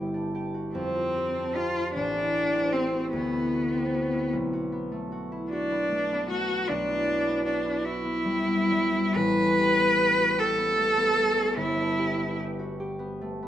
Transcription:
Already playing: G1 B3 D4 E4 G4 D5
0.14 D4
0.35 G4
0.54 F#4
0.75 F2 C4
0.95 F4
1.16 G4
1.36 D4
1.55 F4 G4
1.76 F4
1.94 A1 D4
2.15 E4
2.34 G4
2.54 C4
2.73 C4 G4
2.93 F#4
3.12 D2 B3
3.32 E4
3.53 F#4
3.73 C4
3.94 F#4
4.14 E4
4.33 B1
4.53 F#4
4.72 B3
4.92 A3
5.12 F#4
5.32 E4
5.51 D4 F#4
5.71 B3
5.92 A3
6.12 B3
6.30 A3 F#4
6.50 F#4
6.68 B1 D4
6.89 E4
7.07 F#4
7.26 B3
7.45 D4 F#4
7.64 E4
7.84 E4 F#4
8.05 B3
8.25 G3
8.47 B3
8.71 G3
8.95 E4
9.15 A1 B4
9.37 C#4
9.59 G4
9.79 B3
9.99 G4
10.18 F#4
10.38 G4 A4
10.58 B3
10.77 A3
10.96 B3
11.16 A3
11.36 C#4
11.56 G1 E4
11.77 D4
11.99 G4
12.18 B3
12.40 G4
12.59 F#4
12.80 G4
12.99 B3
13.21 A3
13.43 B3

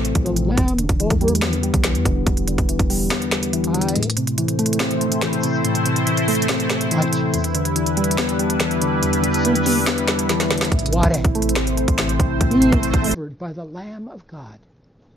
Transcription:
Already playing: A1 A2 C3 E3 A3 C4
0.05 closed hi-hat
0.15 A1 E3, kick, closed hi-hat
0.26 closed hi-hat
0.36 C3, closed hi-hat
0.58 E1 E2, kick, closed hi-hat
0.68 closed hi-hat
0.78 D3, closed hi-hat
0.89 E1, kick, closed hi-hat
1.00 E3, closed hi-hat
1.10 E2, kick, closed hi-hat
1.21 G3, closed hi-hat
1.28 closed hi-hat
1.35 closed hi-hat
1.41 B3, finger snap, snare, closed hi-hat
1.53 closed hi-hat
1.63 G3, closed hi-hat
1.74 B1, kick, closed hi-hat
1.84 E3, finger snap, snare, closed hi-hat
1.95 E2, closed hi-hat
2.05 E1 D3, kick, closed hi-hat
2.27 E1 E2, kick, closed hi-hat
2.37 closed hi-hat
2.48 D3, closed hi-hat
2.58 E1, kick, closed hi-hat
2.69 E3, closed hi-hat
2.79 E1, kick, closed hi-hat
2.90 G3, open hi-hat
3.10 B3, finger snap, snare
3.22 closed hi-hat
3.31 G3, finger snap, snare, closed hi-hat
3.43 closed hi-hat
3.53 E3, closed hi-hat
3.64 closed hi-hat
3.74 D3, closed hi-hat
3.81 closed hi-hat
3.88 closed hi-hat
3.96 A2 A3 C4 E4 C5, closed hi-hat
4.03 closed hi-hat
4.10 closed hi-hat
4.17 C3, closed hi-hat
4.27 closed hi-hat
4.38 E3, closed hi-hat
4.48 closed hi-hat
4.59 A3, closed hi-hat
4.66 closed hi-hat
4.73 closed hi-hat
4.79 C4, finger snap, snare, closed hi-hat
4.91 closed hi-hat
5.01 A3, closed hi-hat
5.12 closed hi-hat
5.21 E3, finger snap, snare, closed hi-hat
5.33 closed hi-hat
5.43 C3, closed hi-hat
5.65 A2, closed hi-hat
5.75 closed hi-hat
5.86 C3, closed hi-hat
5.96 closed hi-hat
6.07 E3, closed hi-hat
6.17 closed hi-hat
6.28 A3, closed hi-hat, open hi-hat
6.35 closed hi-hat
6.42 closed hi-hat
6.48 C4, finger snap, snare, closed hi-hat
6.60 closed hi-hat
6.70 A3, finger snap, snare, closed hi-hat
6.81 closed hi-hat
6.91 E3, closed hi-hat
7.02 closed hi-hat
7.13 C3, closed hi-hat
7.34 E2 G3 D4 E4 B4, closed hi-hat
7.44 closed hi-hat
7.55 D3, closed hi-hat
7.65 closed hi-hat
7.76 E3, closed hi-hat
7.86 closed hi-hat
7.97 G3, closed hi-hat
8.04 closed hi-hat
8.11 closed hi-hat
8.17 B3, finger snap, snare, closed hi-hat
8.29 closed hi-hat
8.39 G3, closed hi-hat
8.50 closed hi-hat
8.60 E3, finger snap, snare, closed hi-hat
8.71 closed hi-hat
8.82 D3, closed hi-hat
9.03 E2, closed hi-hat
9.13 closed hi-hat
9.24 D3, closed hi-hat
9.34 closed hi-hat
9.45 E3, closed hi-hat
9.55 closed hi-hat
9.66 G3, open hi-hat
9.86 B3, finger snap, snare
9.98 closed hi-hat
10.08 G3, finger snap, snare, closed hi-hat
10.19 closed hi-hat
10.29 E3, snare, closed hi-hat
10.40 snare, closed hi-hat
10.51 D3, snare, closed hi-hat
10.58 snare, closed hi-hat
10.65 closed hi-hat
10.72 A1 A2 A3 C4 C5, kick, closed hi-hat
10.79 closed hi-hat
10.86 closed hi-hat
10.93 C3, closed hi-hat
11.03 A1, kick, closed hi-hat
11.14 E3, closed hi-hat
11.24 A1, kick, closed hi-hat
11.35 A3, closed hi-hat
11.42 closed hi-hat
11.49 closed hi-hat
11.55 C4, finger snap, snare, closed hi-hat
11.67 closed hi-hat
11.77 A3, closed hi-hat
11.88 A1, kick, closed hi-hat
11.98 E3, finger snap, snare, closed hi-hat
12.09 closed hi-hat
12.20 A1 C3, kick, closed hi-hat
12.41 A1 A2, kick, closed hi-hat
12.51 closed hi-hat
12.62 C3, closed hi-hat
12.72 A1, kick, closed hi-hat
12.83 E3, closed hi-hat
12.94 A1, kick, closed hi-hat
13.04 A3, closed hi-hat, open hi-hat
13.11 closed hi-hat

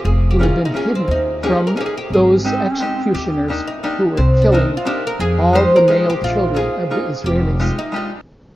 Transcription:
0.05 F1 G#4
0.31 G4
0.39 A#3 C#4 F4 G#4
0.65 D#4
0.74 A#3 C#4 F4 G#4
0.95 C4
1.08 D#2 D#4
1.43 A#3 C#4 D#4 G4 G#4
1.67 A#4
1.76 A#3 C#4 D#4 G#4
1.81 G4
1.86 G#4
1.97 G4
2.10 G#1 G#4
2.44 G#3 C4 D#4 G4
2.71 C#4
2.79 G#3 C4 D#4 G4
3.14 D#2 G4
3.48 A#3 D4 D#4 G4
3.68 D#4
3.83 A#3 D4 D#4 G4
4.17 C2 C4
4.42 D4
4.52 C4 D4 D#4 A#4
4.77 F4
4.85 C4 D4 D#4 G4 A#4
5.07 A#4
5.19 F2 G#4
5.53 G#3 D#4 F4 G4 C5
5.76 A#4
5.88 G#3 D#4 F4 G4 G#4
6.10 G4
6.22 A#1 F4
6.54 A#3 D#4 F4 G#4
6.90 A#3 D#4 F4 G#4
7.24 F1 G4
7.60 G#3 D#4 F4 G4
7.79 D#4
7.92 G#3 D#4 F4 G4
7.96 D4

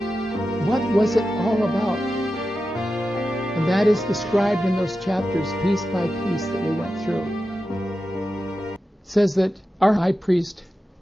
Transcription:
Already playing: F2 A3 F4 G4 A4 C5 F5
0.15 F5
0.33 G2 A#3 G4 A#4
0.74 D4 D5
0.94 G4
1.13 A#3 A4 F5
1.34 D5
1.52 G4 D5
1.93 C4 F5
2.15 G4
2.34 D4 A#4
2.56 D#4 F5
2.75 A#2 D4 F4 C5
3.16 C4 G4 F5
3.57 G4 A#4 C6
3.78 F5
3.97 D#4 F4 C5
4.18 D5
4.37 F4 F5
4.78 A#4
4.99 G5
5.18 G2 D4 G4 A#4
5.58 D4
5.80 G4
5.99 A#3 G4 A#4 F5
6.22 D5
6.42 G4 D5
6.83 A3 F4 F5
7.06 G4
7.26 G4
7.49 F5
7.70 G2 G3 G4 A#4
8.15 D4 D5
8.37 G4
8.58 A#4 F5

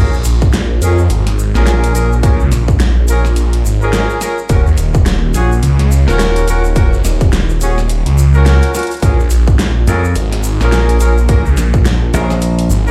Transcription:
Already playing: A#1 C#4 F4 G#4 A#4
0.13 A#1, shaker
0.24 A#1, closed hi-hat, shaker
0.42 kick, shaker
0.53 snare, closed hi-hat, shaker
0.82 F2 C#4 F4 G#4 A#4, closed hi-hat, shaker
0.98 shaker
1.10 G#1, closed hi-hat, shaker
1.27 snare, closed hi-hat
1.39 shaker
1.55 A#1 C#4 F4 G#4 A#4, snare, shaker
1.58 snare
1.61 snare
1.64 snare
1.67 snare, closed hi-hat, shaker
1.71 snare
1.75 snare
1.79 snare
1.84 closed hi-hat, shaker
1.95 A#1 C#4 F4 G#4 A#4, closed hi-hat, shaker
2.12 shaker
2.23 C#4 F4 G#4 A#4, kick, closed hi-hat, shaker
2.40 C#2, shaker
2.51 A#1, snare, closed hi-hat, shaker
2.68 kick, shaker
2.80 snare, closed hi-hat, shaker
3.08 A#1 C#4 F4 G#4 A#4, closed hi-hat, shaker
3.25 snare, shaker
3.36 closed hi-hat, shaker
3.53 closed hi-hat
3.65 G#1, shaker
3.81 C#4 F4 G#4 A#4, shaker
3.93 snare, closed hi-hat, shaker
4.10 shaker
4.21 C#4 F4 G#4 A#4, snare, closed hi-hat, shaker
4.38 shaker
4.49 D#1 C#4 F4 F#4 A#4, kick, closed hi-hat, shaker
4.66 D#2, shaker
4.78 D#1, closed hi-hat, shaker
4.94 kick, shaker
5.06 snare, closed hi-hat, shaker
5.34 A#1 C#4 F4 F#4 G#4, closed hi-hat, shaker
5.52 shaker
5.63 C#2, closed hi-hat, shaker
5.79 snare, closed hi-hat
5.92 shaker
6.08 D#1 C#4 F4 F#4 A#4, snare, shaker
6.19 snare, closed hi-hat, shaker
6.36 closed hi-hat, shaker
6.48 D#1 C#4 F4 F#4 A#4, closed hi-hat, shaker
6.64 shaker
6.76 C#4 F4 F#4 A#4, kick, closed hi-hat, shaker
6.92 F#1, shaker
7.04 D#1, snare, closed hi-hat, shaker
7.21 kick, closed hi-hat, shaker
7.32 snare, closed hi-hat, shaker
7.49 shaker
7.61 D#1 C#4 F4 F#4 G#4, closed hi-hat, shaker
7.78 snare, shaker
7.89 closed hi-hat, shaker
8.06 C#2, closed hi-hat
8.18 shaker
8.34 C#4 F4 F#4 A#4, shaker
8.46 snare, closed hi-hat, shaker
8.62 closed hi-hat, shaker
8.74 C#4 F4 F#4 A#4, snare, closed hi-hat, shaker
8.79 closed hi-hat
8.83 closed hi-hat
8.87 closed hi-hat, shaker
8.91 closed hi-hat
8.94 closed hi-hat
8.97 closed hi-hat
9.00 A#1 C#4 F4 G#4 A#4, kick, closed hi-hat, shaker
9.03 closed hi-hat
9.19 A#1, shaker
9.30 A#1, closed hi-hat, shaker
9.48 kick, shaker
9.59 snare, closed hi-hat, shaker
9.87 F2 C#4 F4 G#4 A#4, closed hi-hat, shaker
10.04 shaker
10.15 G#1, closed hi-hat, shaker
10.32 snare, closed hi-hat
10.44 shaker
10.60 A#1 C#4 F4 G#4 A#4, snare, shaker
10.72 snare, closed hi-hat, shaker
10.89 closed hi-hat, shaker
11.00 A#1 C#4 F4 G#4 A#4, closed hi-hat, shaker
11.18 shaker
11.29 C#4 F4 G#4 A#4, kick, closed hi-hat, shaker
11.46 C#2, shaker
11.57 A#1, snare, closed hi-hat, shaker
11.74 kick, shaker
11.85 snare, closed hi-hat, shaker
12.14 A#1 C#4 F4 G#4 A#4, closed hi-hat, shaker
12.30 snare, shaker
12.41 closed hi-hat, shaker
12.59 closed hi-hat
12.70 G#1, shaker
12.87 C#4 F4 G#4 A#4, shaker

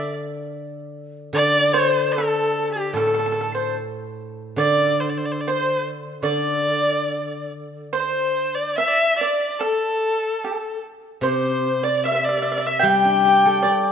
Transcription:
Already playing: D3 D5 E5
1.33 D3 D5
1.73 C5
2.11 A4
2.18 A4
2.72 G4
2.93 A2 A4
3.07 A4
3.14 A4
3.19 A4
3.26 A4
3.32 A4
3.41 A4
3.55 C5
4.56 D3 D5
5.00 C5
5.09 D5
5.18 C5
5.26 D5
5.32 C5
5.41 D5
5.48 C5
6.22 D3 D5
6.27 D5
7.93 C5
7.97 C5
8.55 D5
8.76 E5
8.87 D5 E5
8.92 E5
9.15 D5 E5
9.19 D5
9.59 A4
10.11 G4
10.44 A4
11.21 C3 C5
11.83 D5
12.03 E5
12.12 E5
12.23 D5 E5
12.29 E5
12.37 E5
12.42 E5
12.52 E5
12.57 E5
12.67 E5
12.79 G3 G5
12.85 G5
13.04 D4
13.25 G4
13.46 A4
13.62 D5

